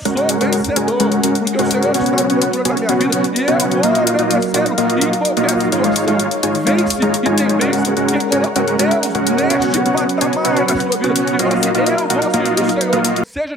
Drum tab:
HH |xxxxxxxxxxxxxxxx|xxxxxxxxxxxxxxxx|xxxxxxxxxxxxxxxx|xxxxxxxxxxxxxxxx|

HH |xxxxxxxxxxxxxxxx|xxxxxxxxxxxxxxxx|xxxxxxxxxxxxxxxx|